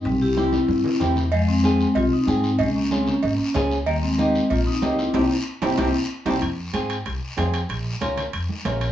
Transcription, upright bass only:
X:1
M:4/4
L:1/8
Q:1/4=188
K:Fm
V:1 name="Upright bass" clef=bass
C,,4 G,, z =E,,2 | F,,4 C,, z A,,2 | D,,4 A,,, z D,,2 | E,,4 B,,, z D,,2 |
C,, z2 C,, C,, z2 C,, | F,,2 A,,2 C,, z F,,2 | B,,,2 D,,2 F,, z B,,,2 |]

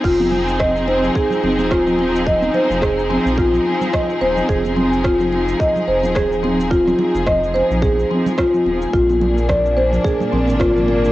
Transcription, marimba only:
X:1
M:4/4
L:1/16
Q:"Swing 16ths" 1/4=108
K:Fdor
V:1 name="Marimba"
F4 e z c2 A2 C z F4 | e z c2 A2 C z F4 e z c2 | A2 C z F4 e z c2 A2 C z | F4 e z c2 A2 C z F4 |
F4 d z c2 A2 C z F4 |]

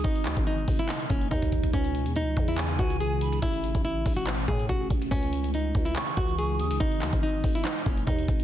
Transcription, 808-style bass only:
X:1
M:4/4
L:1/16
Q:1/4=142
K:C#m
V:1 name="808-style bass" clef=bass
G,,,2 D,, G,,,3 G,,,2 z2 F,,,2 D,,4 | C,,3 E,,3/2 C,,3/2 E,,4 C,,6 | A,,,3 A,,,3 A,,,4 A,,2 A,,,2 A,,,2 | C,,6 C,,2 z2 C,,4 D,, C,, |
G,,,2 D,, G,,,3 G,,,2 z2 F,,,2 D,,2 G,,,2 |]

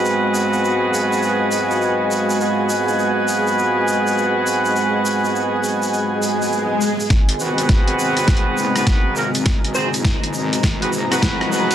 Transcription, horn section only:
X:1
M:4/4
L:1/16
Q:"Swing 16ths" 1/4=102
K:G#dor
V:1 name="Horn section"
[B,^B,FG=B]16 | [B,^B,FG=B]16- | [B,^B,FG=B]16 | z2 [B,^B,FG=B]8- [=B,^B,FG=B] [=B,^B,FG=B]3 [A,^B,FGA] z |
z2 [^B,FG^B] z6 [=B,^B,FG=B] z [=B,^B,FG=B]3 [=B,^B,FG=B]2 |]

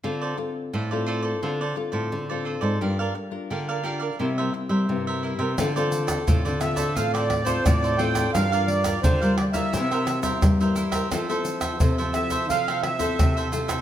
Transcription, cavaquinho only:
X:1
M:4/4
L:1/16
Q:1/4=87
K:Dm
V:1 name="Cavaquinho"
[FAcd] [Acd] z2 [FAcd] [Acd] [FAcd] [Acd] [FAcd] [Acd] z [Acd]2 [Acd] [FAcd] [Acd] | [GBdf] [Bdf] z2 [GBdf] [Bdf] [GBdf] [Bdf] [EBce] [Bce] z [Bce]2 [Bce] [EBce] [Bce] | [FAcd] [Acd]2 [Acd] [FAcd] [Acd] z [Acd] [FAcd] [Acd] z [Acd]2 [Acd] [FAcd] [Acd] | [GBdf] [Bdf]2 [Bdf] [GBdf] [Bdf] z [Bdf] [EBce] [Bce] z [Bce]2 [Bce] [EBce] [Bce] |
[FAce] [Ace]2 [Ace] [FAce] [Ace] z [Ace] [FAce] [Ace] z [Ace]2 [Ace] [FAce] [Ace] |]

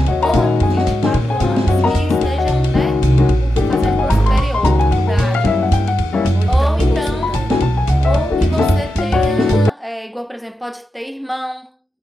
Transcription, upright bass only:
X:1
M:4/4
L:1/8
Q:"Swing" 1/4=222
K:Ebdor
V:1 name="Upright bass" clef=bass
E,,2 B,,2 G,,2 A,,2 | B,,2 A,,2 G,,2 F,,2 | E,,2 C,,2 D,,2 C,,2 | B,,,2 A,,, z G,,,2 A,,,2 |
B,,,2 D,,2 G,,2 B,,2 | G,,2 =G,,2 _F,,2 _G,,2 | [K:Bdor] D,,2 B,,, z F,,,2 A,,,2 | B,,,2 C,,2 D,, z E,,2 |
F,, z G,,2 A,,2 G,,2 |]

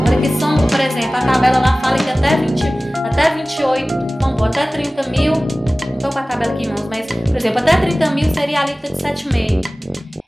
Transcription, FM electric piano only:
X:1
M:4/4
L:1/16
Q:"Swing 16ths" 1/4=94
K:Bbm
V:1 name="FM electric piano"
z6 b a g3 f e4 | [Aa]2 [Ff]4 [Ee]2 [Ff]8 | [Ee]8 [Dd]6 z2 | z16 |]
V:2 name="FM electric piano" clef=bass
[E,A,B,CG]6 z8 [E,A,B,CG]2 | [D,A,C]8 [D,A,C]2 z6 | [D,A,C]2 z12 z2 | [E,F,A,B,]16 |]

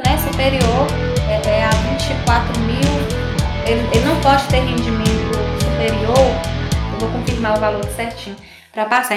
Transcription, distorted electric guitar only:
X:1
M:4/4
L:1/8
Q:1/4=108
K:Emix
V:1 name="Distorted electric guitar"
E, A, A, D A B A D | E, A, A, D A B A D | E, B, B, D G B G D | A,, E, A, =C E B E C |]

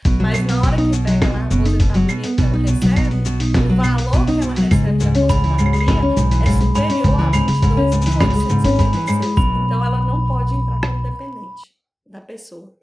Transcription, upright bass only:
X:1
M:4/4
L:1/16
Q:1/4=103
K:B
V:1 name="Upright bass" clef=bass
B,,,8- B,,,2 F,,,4 z2 | B,,,3 B,,,12- B,,, | C,,8- C,,2 B,,,4 z2 | C,,3 C,,6- C,, C,, G,,, z4 |
B,,,12 z4 |]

